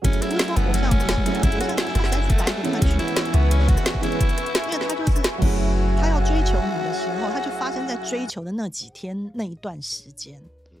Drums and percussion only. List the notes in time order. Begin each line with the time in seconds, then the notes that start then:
0.04 kick, closed hi-hat, ride, shaker
0.13 closed hi-hat, ride, shaker
0.22 cross-stick, snare, closed hi-hat, ride
0.31 closed hi-hat
0.39 snare, closed hi-hat, ride, shaker
0.48 snare, closed hi-hat
0.56 cross-stick, closed hi-hat, ride, shaker
0.74 closed hi-hat, ride, shaker
0.82 snare
0.91 kick, closed hi-hat, ride, shaker
1.00 cross-stick, snare, shaker
1.08 snare, closed hi-hat, ride, shaker
1.17 kick
1.26 snare, closed hi-hat, ride, shaker
1.35 closed hi-hat, ride
1.43 kick, closed hi-hat, ride, shaker
1.52 closed hi-hat, shaker
1.61 cross-stick, closed hi-hat, ride
1.69 closed hi-hat
1.77 snare, closed hi-hat, ride, shaker
1.87 snare, closed hi-hat
1.95 cross-stick, closed hi-hat, ride, shaker
2.04 snare
2.12 cross-stick, closed hi-hat, ride, shaker
2.30 kick, closed hi-hat, ride, shaker
2.39 cross-stick, shaker
2.47 snare, closed hi-hat, ride, shaker
2.56 snare
2.65 snare, closed hi-hat, ride, shaker
2.73 closed hi-hat
2.81 kick, closed hi-hat, ride, shaker
2.90 closed hi-hat, ride, shaker
2.99 cross-stick, snare, closed hi-hat, ride
3.08 closed hi-hat
3.16 snare, closed hi-hat, ride, shaker
3.25 snare, closed hi-hat
3.33 cross-stick, closed hi-hat, ride, shaker
3.51 closed hi-hat, ride, shaker
3.59 snare
3.68 kick, closed hi-hat, ride, shaker
3.77 cross-stick, snare, shaker
3.86 snare, closed hi-hat, ride, shaker
3.94 kick
4.03 snare, closed hi-hat, ride, shaker
4.12 closed hi-hat, ride
4.20 kick, closed hi-hat, shaker
4.29 closed hi-hat, shaker
4.38 cross-stick, closed hi-hat
4.46 closed hi-hat
4.55 snare, closed hi-hat, shaker
4.64 closed hi-hat
4.72 cross-stick, closed hi-hat, shaker
4.81 snare
4.90 cross-stick, closed hi-hat, shaker
5.07 kick, closed hi-hat, shaker
5.16 cross-stick, shaker
5.24 snare, closed hi-hat, shaker
5.42 kick, crash